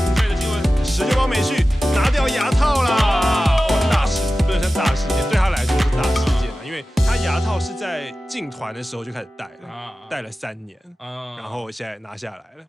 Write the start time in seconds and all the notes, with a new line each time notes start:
Already playing: E3 B3 F#4 G4 E5
0.06 B1, closed hi-hat
0.17 kick, snare, clap, closed hi-hat
0.30 E3 B3 F#4 G4 E5, snare, closed hi-hat
0.41 D2, closed hi-hat, open hi-hat, ride
0.53 closed hi-hat
0.64 D2 D3 C4 F#4 A4 D5, kick, closed hi-hat
0.77 snare, closed hi-hat
0.88 A1, open hi-hat, ride
1.00 D3 C4 F#4 A4 D5, closed hi-hat
1.11 D2, kick, snare, clap, closed hi-hat
1.24 closed hi-hat
1.35 F#2 D3 C4 F#4 A4 D5, closed hi-hat, open hi-hat, ride
1.47 snare, closed hi-hat
1.58 D2, kick, closed hi-hat
1.70 snare, closed hi-hat
1.82 D2 D3 C4 F#4 A4 D5, closed hi-hat, open hi-hat, ride
1.94 C2, snare, clap, open hi-hat
2.05 kick, snare, clap, closed hi-hat
2.17 A1 A2 C4 G4 A4 E5, snare, closed hi-hat
2.28 closed hi-hat, open hi-hat, ride
2.41 closed hi-hat, high woodblock
2.52 A1 A2 C4 G4 A4 E5, kick, closed hi-hat
2.64 snare, closed hi-hat
2.75 E2, closed hi-hat, open hi-hat, ride
2.88 A2 C4 G4 A4 E5, closed hi-hat
2.99 A1, kick, snare, clap, closed hi-hat
3.11 closed hi-hat
3.22 C2 A2 C4 G4 A4 E5, closed hi-hat, open hi-hat, ride
3.34 closed hi-hat
3.46 A2, kick, closed hi-hat
3.58 closed hi-hat, high woodblock
3.69 A1 A2 C4 G4 A4 E5, snare, closed hi-hat, open hi-hat, ride
3.81 E2, snare, closed hi-hat
3.92 kick, snare, clap, closed hi-hat
4.05 G3 D4 G4 B4 E5, snare, closed hi-hat
4.16 G1, closed hi-hat, open hi-hat, ride
4.28 closed hi-hat
4.39 G1 G3 D4 G4 B4 E5, kick, closed hi-hat
4.52 snare, closed hi-hat
4.63 D2, open hi-hat, ride
4.75 G3 D4 G4 B4 E5, closed hi-hat
4.86 G1, kick, snare, clap, closed hi-hat
4.99 closed hi-hat
5.10 B1 D3 D4 G4 B4 E5, closed hi-hat, open hi-hat, ride
5.22 snare, closed hi-hat
5.33 D2, kick, snare, closed hi-hat
5.45 snare, closed hi-hat
5.57 D2, closed hi-hat, open hi-hat, ride
5.69 C2 D3 C4 F#4 A4 F#5, snare, clap, closed hi-hat, open hi-hat
5.80 kick, snare, clap, closed hi-hat
5.92 B2 D3 C4 F#4 A4 C5, closed hi-hat
6.03 C2 C4 F#4 A4 E5, snare, closed hi-hat, open hi-hat, ride
6.16 D2, closed hi-hat, high woodblock
6.27 E2 B3 F#4 G4 E5, kick, snare
6.97 E2 B3 F#4 G4 E5, kick, crash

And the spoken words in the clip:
下一个新闻，十九包美绪拿掉牙套啦！哦，大事不能算大事件，对他来说是大事件了，因为他牙套是在进团的时候就开始戴了，戴了三年，然后现在拿下来了。